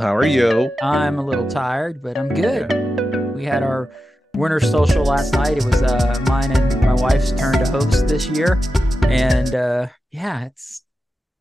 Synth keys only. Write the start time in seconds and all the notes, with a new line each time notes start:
0.21 F#2 A3 C#4 E4 F#4
0.92 F#2 A3 C#4 E4 F#4
1.31 F#2 A3 C#4 E4 F#4
2.30 F#2 A3 C#4 E4 F#4
2.69 G2 A3 B3 D4 F#4
3.12 G2 A3 B3 D4 F#4
3.51 G2 A3 B3 D4 F#4
4.61 G2 A3 B3 D4 F#4
4.89 A3 C#4 E4 F#4
5.33 A3 C#4 E4 F#4
5.72 A3 C#4 E4 F#4
6.70 A3 C#4 E4 F#4
6.82 G3 B3 D4 F#4
7.53 G3 B3 D4 F#4
7.92 G3 B3 D4 F#4
9.02 A3 C#4 E4 F#4